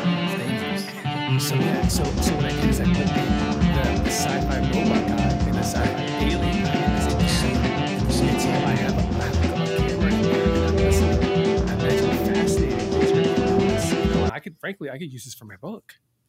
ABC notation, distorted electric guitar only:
X:1
M:4/4
L:1/16
Q:"Swing 16ths" 1/4=134
K:Dm
V:1 name="Distorted electric guitar" clef=bass
F, F, G, z A, D, G, z2 D, D C, D, C, G, z | z4 z D,2 A, z F, G, D,4 z | F, F, G, z A, D, G, z2 D, G, A, z2 G, z | z4 z D,2 A, z F, G, D,4 z |
F, F, G, z A, D, G, z2 D, D C, D, C, G, z | z4 z E,2 =B, z G, A, E,4 z | G, G, A, z =B, E, A, z2 E, A, B, z2 A, z | z4 z E,2 =B, z G, A, E,4 z |]